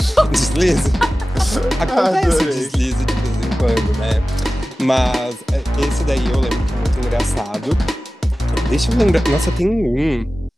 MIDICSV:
0, 0, Header, 1, 3, 480
1, 0, Start_track
1, 0, Time_signature, 4, 2, 24, 8
1, 0, Tempo, 342857
1, 14693, End_track
2, 0, Start_track
2, 0, Title_t, "Detuned saw bass"
2, 0, Program_c, 0, 39
2, 238, Note_on_c, 0, 32, 96
2, 939, Note_off_c, 0, 32, 0
2, 958, Note_on_c, 0, 30, 97
2, 1659, Note_off_c, 0, 30, 0
2, 1678, Note_on_c, 0, 30, 100
2, 1899, Note_off_c, 0, 30, 0
2, 1918, Note_on_c, 0, 29, 97
2, 2619, Note_off_c, 0, 29, 0
2, 3118, Note_on_c, 0, 29, 94
2, 3339, Note_off_c, 0, 29, 0
2, 4078, Note_on_c, 0, 32, 99
2, 4779, Note_off_c, 0, 32, 0
2, 4798, Note_on_c, 0, 36, 95
2, 5739, Note_off_c, 0, 36, 0
2, 5758, Note_on_c, 0, 30, 95
2, 6459, Note_off_c, 0, 30, 0
2, 6958, Note_on_c, 0, 30, 93
2, 7179, Note_off_c, 0, 30, 0
2, 7918, Note_on_c, 0, 34, 99
2, 8619, Note_off_c, 0, 34, 0
2, 8638, Note_on_c, 0, 32, 94
2, 9339, Note_off_c, 0, 32, 0
2, 9358, Note_on_c, 0, 32, 105
2, 9579, Note_off_c, 0, 32, 0
2, 9598, Note_on_c, 0, 30, 98
2, 10299, Note_off_c, 0, 30, 0
2, 10798, Note_on_c, 0, 30, 90
2, 11019, Note_off_c, 0, 30, 0
2, 11758, Note_on_c, 0, 34, 99
2, 12459, Note_off_c, 0, 34, 0
2, 12478, Note_on_c, 0, 34, 100
2, 13419, Note_off_c, 0, 34, 0
2, 13438, Note_on_c, 0, 29, 83
2, 14693, Note_off_c, 0, 29, 0
2, 14693, End_track
3, 0, Start_track
3, 0, Title_t, "Drums"
3, 121, Note_on_c, 9, 38, 62
3, 238, Note_on_c, 9, 42, 68
3, 246, Note_off_c, 9, 42, 0
3, 246, Note_on_c, 9, 42, 64
3, 261, Note_off_c, 9, 38, 0
3, 359, Note_off_c, 9, 42, 0
3, 359, Note_on_c, 9, 42, 37
3, 478, Note_off_c, 9, 42, 0
3, 478, Note_on_c, 9, 42, 84
3, 479, Note_off_c, 9, 42, 0
3, 479, Note_on_c, 9, 38, 123
3, 479, Note_on_c, 9, 42, 94
3, 483, Note_off_c, 9, 38, 0
3, 483, Note_on_c, 9, 38, 109
3, 599, Note_off_c, 9, 38, 0
3, 599, Note_on_c, 9, 38, 36
3, 599, Note_on_c, 9, 40, 32
3, 619, Note_off_c, 9, 42, 0
3, 707, Note_on_c, 9, 42, 73
3, 719, Note_off_c, 9, 42, 0
3, 719, Note_on_c, 9, 42, 61
3, 739, Note_off_c, 9, 38, 0
3, 739, Note_off_c, 9, 40, 0
3, 839, Note_off_c, 9, 42, 0
3, 839, Note_on_c, 9, 42, 35
3, 959, Note_off_c, 9, 42, 0
3, 959, Note_on_c, 9, 40, 37
3, 959, Note_on_c, 9, 42, 99
3, 964, Note_off_c, 9, 42, 0
3, 964, Note_on_c, 9, 42, 96
3, 1079, Note_off_c, 9, 40, 0
3, 1079, Note_on_c, 9, 40, 59
3, 1104, Note_off_c, 9, 42, 0
3, 1198, Note_on_c, 9, 36, 113
3, 1199, Note_on_c, 9, 42, 60
3, 1207, Note_off_c, 9, 42, 0
3, 1207, Note_on_c, 9, 42, 70
3, 1219, Note_off_c, 9, 40, 0
3, 1319, Note_off_c, 9, 42, 0
3, 1319, Note_on_c, 9, 40, 51
3, 1319, Note_on_c, 9, 42, 38
3, 1338, Note_off_c, 9, 36, 0
3, 1430, Note_on_c, 9, 38, 119
3, 1438, Note_off_c, 9, 38, 0
3, 1438, Note_off_c, 9, 42, 0
3, 1438, Note_on_c, 9, 38, 127
3, 1438, Note_on_c, 9, 42, 96
3, 1446, Note_off_c, 9, 42, 0
3, 1446, Note_on_c, 9, 42, 95
3, 1459, Note_off_c, 9, 40, 0
3, 1558, Note_off_c, 9, 38, 0
3, 1558, Note_on_c, 9, 36, 60
3, 1558, Note_on_c, 9, 38, 57
3, 1586, Note_off_c, 9, 42, 0
3, 1678, Note_on_c, 9, 42, 68
3, 1680, Note_off_c, 9, 42, 0
3, 1680, Note_on_c, 9, 42, 62
3, 1698, Note_off_c, 9, 36, 0
3, 1698, Note_off_c, 9, 38, 0
3, 1809, Note_off_c, 9, 42, 0
3, 1809, Note_on_c, 9, 42, 38
3, 1918, Note_off_c, 9, 42, 0
3, 1918, Note_on_c, 9, 36, 122
3, 1918, Note_on_c, 9, 42, 90
3, 1919, Note_off_c, 9, 42, 0
3, 1919, Note_on_c, 9, 42, 83
3, 2058, Note_off_c, 9, 36, 0
3, 2059, Note_off_c, 9, 42, 0
3, 2158, Note_on_c, 9, 42, 63
3, 2161, Note_off_c, 9, 42, 0
3, 2161, Note_on_c, 9, 42, 72
3, 2278, Note_off_c, 9, 42, 0
3, 2278, Note_on_c, 9, 42, 36
3, 2283, Note_off_c, 9, 42, 0
3, 2283, Note_on_c, 9, 42, 43
3, 2395, Note_on_c, 9, 38, 123
3, 2396, Note_off_c, 9, 42, 0
3, 2396, Note_on_c, 9, 42, 92
3, 2398, Note_off_c, 9, 38, 0
3, 2398, Note_off_c, 9, 42, 0
3, 2398, Note_on_c, 9, 38, 125
3, 2398, Note_on_c, 9, 42, 89
3, 2538, Note_off_c, 9, 38, 0
3, 2538, Note_off_c, 9, 42, 0
3, 2634, Note_on_c, 9, 42, 59
3, 2638, Note_off_c, 9, 42, 0
3, 2638, Note_on_c, 9, 38, 37
3, 2638, Note_on_c, 9, 42, 62
3, 2758, Note_off_c, 9, 42, 0
3, 2758, Note_on_c, 9, 42, 36
3, 2768, Note_off_c, 9, 38, 0
3, 2768, Note_on_c, 9, 38, 49
3, 2878, Note_off_c, 9, 42, 0
3, 2878, Note_on_c, 9, 40, 36
3, 2878, Note_on_c, 9, 42, 89
3, 2884, Note_off_c, 9, 42, 0
3, 2884, Note_on_c, 9, 42, 86
3, 2908, Note_off_c, 9, 38, 0
3, 3002, Note_off_c, 9, 42, 0
3, 3002, Note_on_c, 9, 42, 39
3, 3018, Note_off_c, 9, 40, 0
3, 3118, Note_off_c, 9, 42, 0
3, 3118, Note_on_c, 9, 36, 111
3, 3118, Note_on_c, 9, 42, 63
3, 3119, Note_on_c, 9, 46, 85
3, 3238, Note_off_c, 9, 42, 0
3, 3238, Note_on_c, 9, 40, 50
3, 3238, Note_on_c, 9, 42, 37
3, 3258, Note_off_c, 9, 36, 0
3, 3259, Note_off_c, 9, 46, 0
3, 3358, Note_off_c, 9, 42, 0
3, 3358, Note_on_c, 9, 38, 121
3, 3358, Note_on_c, 9, 42, 90
3, 3364, Note_off_c, 9, 42, 0
3, 3364, Note_on_c, 9, 42, 89
3, 3367, Note_off_c, 9, 38, 0
3, 3367, Note_on_c, 9, 38, 109
3, 3378, Note_off_c, 9, 40, 0
3, 3480, Note_off_c, 9, 38, 0
3, 3480, Note_on_c, 9, 38, 42
3, 3504, Note_off_c, 9, 42, 0
3, 3595, Note_on_c, 9, 42, 65
3, 3598, Note_off_c, 9, 42, 0
3, 3598, Note_on_c, 9, 42, 65
3, 3620, Note_off_c, 9, 38, 0
3, 3738, Note_off_c, 9, 42, 0
3, 3836, Note_on_c, 9, 42, 85
3, 3838, Note_off_c, 9, 42, 0
3, 3838, Note_on_c, 9, 36, 116
3, 3838, Note_on_c, 9, 42, 90
3, 3954, Note_on_c, 9, 38, 59
3, 3978, Note_off_c, 9, 36, 0
3, 3978, Note_off_c, 9, 42, 0
3, 4076, Note_on_c, 9, 42, 70
3, 4078, Note_off_c, 9, 42, 0
3, 4078, Note_on_c, 9, 42, 61
3, 4094, Note_off_c, 9, 38, 0
3, 4198, Note_off_c, 9, 42, 0
3, 4198, Note_on_c, 9, 42, 37
3, 4316, Note_off_c, 9, 42, 0
3, 4316, Note_on_c, 9, 42, 100
3, 4318, Note_off_c, 9, 42, 0
3, 4318, Note_on_c, 9, 38, 119
3, 4318, Note_on_c, 9, 42, 91
3, 4323, Note_off_c, 9, 38, 0
3, 4323, Note_on_c, 9, 38, 115
3, 4438, Note_off_c, 9, 38, 0
3, 4438, Note_on_c, 9, 38, 37
3, 4438, Note_on_c, 9, 40, 30
3, 4458, Note_off_c, 9, 42, 0
3, 4558, Note_on_c, 9, 42, 61
3, 4562, Note_off_c, 9, 42, 0
3, 4562, Note_on_c, 9, 42, 69
3, 4578, Note_off_c, 9, 38, 0
3, 4578, Note_off_c, 9, 40, 0
3, 4678, Note_off_c, 9, 42, 0
3, 4678, Note_on_c, 9, 42, 33
3, 4798, Note_off_c, 9, 42, 0
3, 4798, Note_on_c, 9, 40, 34
3, 4798, Note_on_c, 9, 42, 90
3, 4799, Note_off_c, 9, 42, 0
3, 4799, Note_on_c, 9, 42, 84
3, 4918, Note_off_c, 9, 40, 0
3, 4918, Note_on_c, 9, 40, 54
3, 4939, Note_off_c, 9, 42, 0
3, 5037, Note_on_c, 9, 42, 54
3, 5038, Note_off_c, 9, 42, 0
3, 5038, Note_on_c, 9, 36, 109
3, 5038, Note_on_c, 9, 42, 61
3, 5058, Note_off_c, 9, 40, 0
3, 5151, Note_off_c, 9, 42, 0
3, 5151, Note_on_c, 9, 42, 81
3, 5159, Note_off_c, 9, 42, 0
3, 5159, Note_on_c, 9, 40, 48
3, 5159, Note_on_c, 9, 42, 34
3, 5178, Note_off_c, 9, 36, 0
3, 5278, Note_off_c, 9, 42, 0
3, 5278, Note_on_c, 9, 38, 119
3, 5278, Note_on_c, 9, 42, 91
3, 5299, Note_off_c, 9, 40, 0
3, 5393, Note_off_c, 9, 42, 0
3, 5393, Note_on_c, 9, 42, 66
3, 5398, Note_on_c, 9, 36, 62
3, 5418, Note_off_c, 9, 38, 0
3, 5518, Note_off_c, 9, 42, 0
3, 5518, Note_on_c, 9, 42, 67
3, 5523, Note_off_c, 9, 42, 0
3, 5523, Note_on_c, 9, 42, 84
3, 5538, Note_off_c, 9, 36, 0
3, 5663, Note_off_c, 9, 42, 0
3, 5744, Note_on_c, 9, 42, 82
3, 5758, Note_off_c, 9, 42, 0
3, 5758, Note_on_c, 9, 36, 117
3, 5758, Note_on_c, 9, 42, 89
3, 5898, Note_off_c, 9, 36, 0
3, 5898, Note_off_c, 9, 42, 0
3, 5998, Note_on_c, 9, 42, 65
3, 6009, Note_off_c, 9, 42, 0
3, 6009, Note_on_c, 9, 42, 73
3, 6118, Note_off_c, 9, 42, 0
3, 6118, Note_on_c, 9, 42, 35
3, 6228, Note_off_c, 9, 42, 0
3, 6228, Note_on_c, 9, 42, 84
3, 6235, Note_on_c, 9, 38, 120
3, 6238, Note_off_c, 9, 38, 0
3, 6238, Note_off_c, 9, 42, 0
3, 6238, Note_on_c, 9, 38, 122
3, 6238, Note_on_c, 9, 42, 85
3, 6378, Note_off_c, 9, 38, 0
3, 6378, Note_off_c, 9, 42, 0
3, 6476, Note_on_c, 9, 42, 72
3, 6478, Note_off_c, 9, 42, 0
3, 6478, Note_on_c, 9, 38, 36
3, 6478, Note_on_c, 9, 42, 58
3, 6594, Note_off_c, 9, 38, 0
3, 6594, Note_on_c, 9, 38, 51
3, 6598, Note_off_c, 9, 42, 0
3, 6598, Note_on_c, 9, 42, 37
3, 6717, Note_off_c, 9, 42, 0
3, 6717, Note_on_c, 9, 42, 88
3, 6718, Note_off_c, 9, 42, 0
3, 6718, Note_on_c, 9, 40, 34
3, 6718, Note_on_c, 9, 42, 85
3, 6734, Note_off_c, 9, 38, 0
3, 6837, Note_off_c, 9, 42, 0
3, 6837, Note_on_c, 9, 42, 40
3, 6858, Note_off_c, 9, 40, 0
3, 6950, Note_on_c, 9, 46, 82
3, 6958, Note_off_c, 9, 42, 0
3, 6958, Note_on_c, 9, 36, 104
3, 6958, Note_on_c, 9, 42, 64
3, 7078, Note_off_c, 9, 42, 0
3, 7078, Note_on_c, 9, 40, 47
3, 7078, Note_on_c, 9, 42, 36
3, 7090, Note_off_c, 9, 46, 0
3, 7098, Note_off_c, 9, 36, 0
3, 7191, Note_on_c, 9, 38, 111
3, 7198, Note_off_c, 9, 38, 0
3, 7198, Note_off_c, 9, 42, 0
3, 7198, Note_on_c, 9, 38, 121
3, 7198, Note_on_c, 9, 42, 90
3, 7201, Note_off_c, 9, 42, 0
3, 7201, Note_on_c, 9, 42, 86
3, 7218, Note_off_c, 9, 40, 0
3, 7317, Note_off_c, 9, 38, 0
3, 7317, Note_on_c, 9, 38, 47
3, 7341, Note_off_c, 9, 42, 0
3, 7438, Note_on_c, 9, 42, 64
3, 7442, Note_off_c, 9, 42, 0
3, 7442, Note_on_c, 9, 42, 64
3, 7457, Note_off_c, 9, 38, 0
3, 7582, Note_off_c, 9, 42, 0
3, 7678, Note_on_c, 9, 36, 108
3, 7678, Note_on_c, 9, 42, 96
3, 7687, Note_off_c, 9, 42, 0
3, 7687, Note_on_c, 9, 42, 80
3, 7798, Note_on_c, 9, 38, 64
3, 7818, Note_off_c, 9, 36, 0
3, 7827, Note_off_c, 9, 42, 0
3, 7914, Note_on_c, 9, 42, 71
3, 7918, Note_off_c, 9, 42, 0
3, 7918, Note_on_c, 9, 42, 67
3, 7938, Note_off_c, 9, 38, 0
3, 8038, Note_off_c, 9, 42, 0
3, 8038, Note_on_c, 9, 42, 37
3, 8151, Note_on_c, 9, 38, 109
3, 8158, Note_off_c, 9, 38, 0
3, 8158, Note_off_c, 9, 42, 0
3, 8158, Note_on_c, 9, 38, 116
3, 8158, Note_on_c, 9, 42, 97
3, 8167, Note_off_c, 9, 42, 0
3, 8167, Note_on_c, 9, 42, 83
3, 8278, Note_off_c, 9, 38, 0
3, 8278, Note_on_c, 9, 38, 34
3, 8278, Note_on_c, 9, 40, 30
3, 8307, Note_off_c, 9, 42, 0
3, 8395, Note_on_c, 9, 42, 70
3, 8398, Note_off_c, 9, 42, 0
3, 8398, Note_on_c, 9, 42, 62
3, 8418, Note_off_c, 9, 38, 0
3, 8418, Note_off_c, 9, 40, 0
3, 8518, Note_off_c, 9, 42, 0
3, 8518, Note_on_c, 9, 42, 36
3, 8637, Note_off_c, 9, 42, 0
3, 8637, Note_on_c, 9, 42, 82
3, 8638, Note_off_c, 9, 42, 0
3, 8638, Note_on_c, 9, 40, 36
3, 8638, Note_on_c, 9, 42, 92
3, 8758, Note_off_c, 9, 40, 0
3, 8758, Note_on_c, 9, 40, 52
3, 8778, Note_off_c, 9, 42, 0
3, 8869, Note_on_c, 9, 42, 58
3, 8878, Note_off_c, 9, 42, 0
3, 8878, Note_on_c, 9, 36, 105
3, 8878, Note_on_c, 9, 42, 65
3, 8898, Note_off_c, 9, 40, 0
3, 8998, Note_off_c, 9, 42, 0
3, 8998, Note_on_c, 9, 40, 47
3, 8998, Note_on_c, 9, 42, 37
3, 9018, Note_off_c, 9, 36, 0
3, 9115, Note_off_c, 9, 42, 0
3, 9115, Note_on_c, 9, 42, 83
3, 9118, Note_off_c, 9, 42, 0
3, 9118, Note_on_c, 9, 38, 121
3, 9118, Note_on_c, 9, 42, 94
3, 9120, Note_off_c, 9, 38, 0
3, 9120, Note_on_c, 9, 38, 106
3, 9138, Note_off_c, 9, 40, 0
3, 9238, Note_on_c, 9, 36, 59
3, 9246, Note_off_c, 9, 38, 0
3, 9246, Note_on_c, 9, 38, 66
3, 9258, Note_off_c, 9, 42, 0
3, 9353, Note_on_c, 9, 42, 61
3, 9358, Note_off_c, 9, 42, 0
3, 9358, Note_on_c, 9, 42, 68
3, 9378, Note_off_c, 9, 36, 0
3, 9386, Note_off_c, 9, 38, 0
3, 9470, Note_off_c, 9, 42, 0
3, 9470, Note_on_c, 9, 42, 40
3, 9591, Note_off_c, 9, 42, 0
3, 9591, Note_on_c, 9, 42, 88
3, 9599, Note_off_c, 9, 42, 0
3, 9599, Note_on_c, 9, 36, 108
3, 9599, Note_on_c, 9, 42, 100
3, 9739, Note_off_c, 9, 36, 0
3, 9739, Note_off_c, 9, 42, 0
3, 9839, Note_on_c, 9, 42, 68
3, 9842, Note_off_c, 9, 42, 0
3, 9842, Note_on_c, 9, 42, 64
3, 9954, Note_off_c, 9, 42, 0
3, 9954, Note_on_c, 9, 42, 42
3, 9959, Note_off_c, 9, 42, 0
3, 9959, Note_on_c, 9, 42, 39
3, 10072, Note_off_c, 9, 42, 0
3, 10072, Note_on_c, 9, 42, 85
3, 10075, Note_on_c, 9, 38, 120
3, 10079, Note_off_c, 9, 38, 0
3, 10079, Note_off_c, 9, 42, 0
3, 10079, Note_on_c, 9, 38, 111
3, 10079, Note_on_c, 9, 42, 96
3, 10219, Note_off_c, 9, 38, 0
3, 10219, Note_off_c, 9, 42, 0
3, 10312, Note_on_c, 9, 42, 78
3, 10317, Note_on_c, 9, 38, 104
3, 10319, Note_off_c, 9, 38, 0
3, 10319, Note_off_c, 9, 42, 0
3, 10319, Note_on_c, 9, 38, 31
3, 10319, Note_on_c, 9, 42, 66
3, 10439, Note_off_c, 9, 42, 0
3, 10439, Note_on_c, 9, 42, 40
3, 10459, Note_off_c, 9, 38, 0
3, 10559, Note_off_c, 9, 42, 0
3, 10559, Note_on_c, 9, 40, 35
3, 10559, Note_on_c, 9, 42, 97
3, 10564, Note_off_c, 9, 42, 0
3, 10564, Note_on_c, 9, 42, 61
3, 10678, Note_on_c, 9, 38, 112
3, 10684, Note_off_c, 9, 42, 0
3, 10684, Note_on_c, 9, 42, 81
3, 10699, Note_off_c, 9, 40, 0
3, 10798, Note_on_c, 9, 36, 100
3, 10799, Note_off_c, 9, 42, 0
3, 10799, Note_on_c, 9, 42, 69
3, 10818, Note_off_c, 9, 38, 0
3, 10919, Note_off_c, 9, 42, 0
3, 10919, Note_on_c, 9, 40, 49
3, 10919, Note_on_c, 9, 42, 38
3, 10920, Note_off_c, 9, 42, 0
3, 10920, Note_on_c, 9, 42, 61
3, 10938, Note_off_c, 9, 36, 0
3, 11029, Note_off_c, 9, 42, 0
3, 11029, Note_on_c, 9, 42, 93
3, 11033, Note_on_c, 9, 38, 115
3, 11038, Note_off_c, 9, 38, 0
3, 11038, Note_off_c, 9, 42, 0
3, 11038, Note_on_c, 9, 38, 119
3, 11038, Note_on_c, 9, 42, 93
3, 11059, Note_off_c, 9, 40, 0
3, 11150, Note_off_c, 9, 38, 0
3, 11150, Note_on_c, 9, 38, 43
3, 11178, Note_off_c, 9, 42, 0
3, 11278, Note_on_c, 9, 42, 73
3, 11290, Note_off_c, 9, 38, 0
3, 11418, Note_off_c, 9, 42, 0
3, 11516, Note_on_c, 9, 42, 83
3, 11518, Note_off_c, 9, 42, 0
3, 11518, Note_on_c, 9, 36, 107
3, 11518, Note_on_c, 9, 42, 99
3, 11644, Note_on_c, 9, 38, 55
3, 11658, Note_off_c, 9, 36, 0
3, 11658, Note_off_c, 9, 42, 0
3, 11758, Note_on_c, 9, 42, 69
3, 11759, Note_off_c, 9, 42, 0
3, 11759, Note_on_c, 9, 42, 78
3, 11784, Note_off_c, 9, 38, 0
3, 11878, Note_off_c, 9, 42, 0
3, 11878, Note_on_c, 9, 42, 38
3, 11998, Note_off_c, 9, 42, 0
3, 11998, Note_on_c, 9, 38, 114
3, 11998, Note_on_c, 9, 42, 100
3, 12001, Note_off_c, 9, 38, 0
3, 12001, Note_on_c, 9, 38, 125
3, 12005, Note_off_c, 9, 42, 0
3, 12005, Note_on_c, 9, 42, 96
3, 12118, Note_off_c, 9, 38, 0
3, 12118, Note_on_c, 9, 38, 34
3, 12118, Note_on_c, 9, 40, 31
3, 12145, Note_off_c, 9, 42, 0
3, 12233, Note_on_c, 9, 42, 67
3, 12238, Note_off_c, 9, 42, 0
3, 12238, Note_on_c, 9, 42, 64
3, 12258, Note_off_c, 9, 38, 0
3, 12258, Note_off_c, 9, 40, 0
3, 12358, Note_off_c, 9, 42, 0
3, 12358, Note_on_c, 9, 42, 41
3, 12478, Note_off_c, 9, 42, 0
3, 12478, Note_on_c, 9, 40, 38
3, 12478, Note_on_c, 9, 42, 99
3, 12486, Note_off_c, 9, 42, 0
3, 12486, Note_on_c, 9, 42, 83
3, 12598, Note_off_c, 9, 40, 0
3, 12598, Note_off_c, 9, 42, 0
3, 12598, Note_on_c, 9, 40, 54
3, 12598, Note_on_c, 9, 42, 41
3, 12716, Note_off_c, 9, 42, 0
3, 12716, Note_on_c, 9, 42, 70
3, 12718, Note_off_c, 9, 42, 0
3, 12718, Note_on_c, 9, 36, 101
3, 12718, Note_on_c, 9, 42, 70
3, 12738, Note_off_c, 9, 40, 0
3, 12838, Note_off_c, 9, 42, 0
3, 12838, Note_on_c, 9, 40, 50
3, 12838, Note_on_c, 9, 42, 41
3, 12858, Note_off_c, 9, 36, 0
3, 12955, Note_off_c, 9, 42, 0
3, 12955, Note_on_c, 9, 42, 81
3, 12958, Note_off_c, 9, 42, 0
3, 12958, Note_on_c, 9, 38, 122
3, 12958, Note_on_c, 9, 42, 102
3, 12961, Note_off_c, 9, 38, 0
3, 12961, Note_on_c, 9, 38, 118
3, 12978, Note_off_c, 9, 40, 0
3, 13075, Note_off_c, 9, 38, 0
3, 13075, Note_on_c, 9, 38, 58
3, 13098, Note_off_c, 9, 42, 0
3, 13194, Note_on_c, 9, 42, 66
3, 13198, Note_off_c, 9, 42, 0
3, 13198, Note_on_c, 9, 42, 70
3, 13215, Note_off_c, 9, 38, 0
3, 13320, Note_off_c, 9, 42, 0
3, 13320, Note_on_c, 9, 42, 42
3, 13460, Note_off_c, 9, 42, 0
3, 14638, Note_on_c, 9, 82, 54
3, 14693, Note_off_c, 9, 82, 0
3, 14693, End_track
0, 0, End_of_file